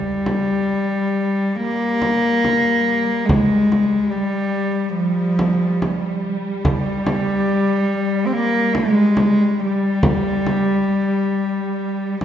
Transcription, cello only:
0.00 1.57 G3 medium
1.56 3.27 A#3 medium
3.26 4.12 G#3 medium
4.10 4.94 G3 medium
4.95 6.18 F3 medium
6.65 8.28 G3 medium
8.27 8.35 C4 medium
8.33 8.78 A#3 medium
8.76 9.62 G#3 medium
9.60 12.21 G3 medium
12.21 12.25 F3 medium

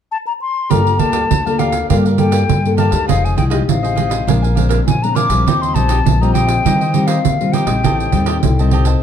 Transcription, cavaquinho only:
0.70 0.98 G4 medium
0.70 0.98 A#4 medium
0.70 0.99 D5 medium
0.70 0.99 F5 medium
0.99 1.11 G4 soft
0.99 1.11 A#4 soft
0.99 1.12 D5 soft
0.99 1.12 F5 medium
1.12 1.23 G4 medium
1.12 1.23 A#4 medium
1.12 1.23 D5 medium
1.12 1.23 F5 medium
1.46 1.58 A#4 soft
1.46 1.59 D5 soft
1.46 1.59 F5 soft
1.59 1.73 G4 medium
1.59 1.73 A#4 medium
1.59 1.72 D5 medium
1.59 1.71 F5 medium
1.72 1.88 A#4 soft
1.72 1.88 D5 soft
1.72 1.87 F5 soft
1.90 2.04 G4 medium
1.90 2.04 A#4 medium
1.90 2.04 D5 medium
1.90 2.04 F5 medium
2.05 2.17 A#4 soft
2.05 2.18 D5 soft
2.05 2.19 F5 soft
2.18 2.30 G4 soft
2.18 2.30 A#4 soft
2.18 2.31 D5 soft
2.18 2.31 F5 soft
2.31 2.42 G4 medium
2.31 2.42 A#4 medium
2.31 2.43 D5 medium
2.31 2.43 F5 medium
2.77 2.92 G4 medium
2.77 2.91 A#4 medium
2.77 2.90 D5 medium
2.77 2.89 F5 medium
2.91 3.07 A#4 soft
2.91 3.07 D5 soft
2.91 3.06 F5 soft
3.08 3.35 F4 medium
3.08 3.36 G#4 medium
3.08 3.37 C5 medium
3.08 3.37 D#5 medium
3.37 3.49 F4 soft
3.37 3.49 G#4 soft
3.37 3.50 C5 soft
3.37 3.50 D#5 soft
3.50 3.61 F4 medium
3.50 3.61 G#4 medium
3.50 3.61 C5 medium
3.50 3.62 D#5 medium
3.83 3.95 G#4 soft
3.83 3.96 C5 soft
3.83 3.97 D#5 soft
3.96 4.11 F4 medium
3.96 4.10 G#4 medium
3.96 4.09 C5 medium
3.96 4.08 D#5 medium
4.10 4.26 G#4 soft
4.10 4.26 C5 soft
4.10 4.25 D#5 soft
4.27 4.41 D4 medium
4.27 4.42 A#4 medium
4.27 4.42 F5 medium
4.27 4.41 G#5 medium
4.42 4.55 A#4 soft
4.42 4.55 F5 soft
4.42 4.56 G#5 soft
4.55 4.68 D4 soft
4.55 4.68 A#4 soft
4.55 4.69 F5 soft
4.55 4.69 G#5 medium
4.69 4.80 D4 medium
4.69 4.80 A#4 medium
4.69 4.80 F5 medium
4.69 4.80 G#5 medium
5.15 5.30 D4 medium
5.15 5.30 A#4 medium
5.15 5.29 F5 medium
5.15 5.28 G#5 medium
5.29 5.45 A#4 soft
5.29 5.45 F5 soft
5.29 5.44 G#5 soft
5.47 5.73 D#4 medium
5.47 5.74 G4 medium
5.47 5.75 C5 medium
5.47 5.75 D#5 medium
5.74 5.87 D#4 soft
5.74 5.88 G4 soft
5.74 5.88 C5 soft
5.74 5.88 D#5 medium
5.88 5.99 D#4 medium
5.88 5.99 G4 medium
5.88 5.99 C5 medium
5.88 5.99 D#5 medium
6.21 6.34 G4 soft
6.21 6.34 C5 soft
6.21 6.34 D#5 soft
6.34 6.48 D#4 medium
6.34 6.48 G4 medium
6.34 6.47 C5 medium
6.34 6.46 D#5 medium
6.47 6.63 G4 soft
6.47 6.63 C5 soft
6.47 6.62 D#5 soft
6.65 6.79 D#4 medium
6.65 6.79 G4 medium
6.65 6.79 C5 medium
6.65 6.80 D#5 medium
6.81 6.93 G4 soft
6.81 6.93 C5 soft
6.81 6.94 D#5 soft
6.93 7.06 D#4 soft
6.93 7.07 G4 soft
6.93 7.07 C5 medium
6.93 7.08 D#5 soft
7.07 7.18 D#4 medium
7.07 7.18 G4 medium
7.07 7.18 C5 medium
7.07 7.18 D#5 medium
7.53 7.67 D#4 medium
7.53 7.67 G4 medium
7.53 7.66 C5 medium
7.53 7.65 D#5 medium
7.67 7.83 G4 soft
7.67 7.82 C5 soft
7.67 7.81 D#5 soft
7.84 8.11 G4 medium
7.84 8.12 C5 medium
7.84 8.13 D#5 medium
7.84 8.13 A5 medium
8.12 8.25 G4 soft
8.12 8.25 C5 soft
8.12 8.26 D#5 soft
8.12 8.26 A5 soft
8.26 8.36 G4 medium
8.26 8.36 C5 medium
8.26 8.37 D#5 medium
8.26 8.37 A5 medium
8.59 8.72 C5 soft
8.59 8.72 D#5 soft
8.59 8.72 A5 soft
8.72 8.86 G4 medium
8.72 8.86 C5 medium
8.72 8.85 D#5 medium
8.72 8.84 A5 medium
8.86 9.01 C5 soft
8.86 9.01 D#5 soft
8.86 9.00 A5 medium

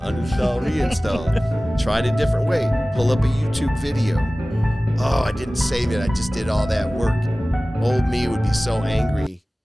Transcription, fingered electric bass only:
0.08 0.27 E2 medium
0.32 0.61 B1 medium
0.68 0.87 E2 loud
0.91 1.21 E1 loud
1.27 1.57 A1 loud
1.63 1.92 E2 medium
1.99 2.19 A2 medium
2.23 2.53 A1 medium
2.60 2.70 A2 medium
2.71 2.93 G1 medium
2.95 3.17 A1 medium
3.19 3.49 A1 loud
3.56 3.85 E2 medium
3.92 4.11 A2 medium
4.15 4.45 E2 loud
4.51 4.71 A2 medium
4.76 5.05 A1 medium
5.11 5.41 E1 medium
5.48 5.77 B1 medium
5.82 6.02 E2 loud
6.07 6.37 B1 loud
6.44 6.63 E2 loud
6.67 6.97 E1 medium
7.03 7.33 A1 loud
7.40 7.69 E2 medium
7.75 7.95 A2 medium
7.99 8.29 E2 loud
8.35 8.55 A2 medium
8.61 8.90 A1 medium
8.95 9.25 D2 loud

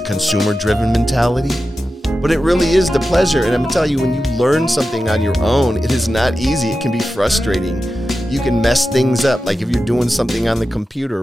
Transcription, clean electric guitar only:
0.00 0.25 D#5 medium
0.28 0.67 D#5 medium
0.69 1.75 F5 medium
2.55 2.61 C4 medium
2.61 2.89 C#4 loud
2.89 3.16 F4 loud
3.17 3.44 G#4 medium
3.44 3.64 F4 medium
3.65 3.71 E4 medium
3.71 3.78 F4 medium
3.99 4.55 D#4 medium
4.54 4.98 F4 loud
4.98 5.09 D#4 loud
5.09 6.04 D#4 loud
6.04 6.46 C#4 loud
6.47 7.02 C#4 medium
7.01 7.08 A#3 medium
7.29 8.41 A#3 medium
8.39 8.65 C#4 medium
8.66 9.43 C#4 medium

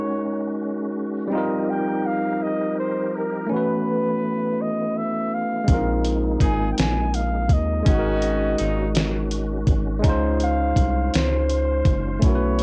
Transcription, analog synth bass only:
5.69 6.37 A#1 loud
6.41 6.74 G#1 loud
6.79 7.52 A#1 loud
7.50 7.83 D#2 loud
7.87 8.55 G#1 loud
8.61 9.65 G#1 medium
9.68 10.06 G#1 medium
10.05 10.73 C#2 loud
10.77 11.10 C2 medium
11.15 11.83 C#2 medium
11.86 12.19 F#1 medium
12.23 12.62 B1 loud

